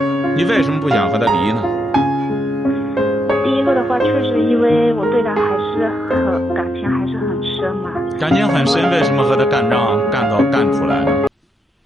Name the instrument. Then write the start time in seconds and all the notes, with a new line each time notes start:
upright piano
Already playing: C#3 C#5
0.24 F4
0.56 C#4
0.91 G#3 F5
1.27 G#4 A#5
1.63 F4
1.94 C#3 G#5
2.30 G#3
2.65 C#4
2.97 G#3 C5
3.29 G#4 C#5
3.67 F4
4.00 G#2 C5
4.35 D#4
4.70 D#3
5.03 G#3 A#4
5.36 G#4
5.75 D#4
6.11 F2 C5
6.50 F4
6.86 C3
7.21 G#3
7.59 G#4
7.95 F4
8.31 C#3 F5
8.49 C#5
8.66 G#4
8.83 F5
9.01 G#3 C#5
9.19 G#4
9.36 G#3
9.53 F5
9.72 G#3 C#5
9.89 G#4
10.06 G#3
10.22 F5
10.39 C#3 C#5
10.56 G#3 G#4
10.73 G#3
10.91 F5
11.07 G#3 C#5
11.24 G#4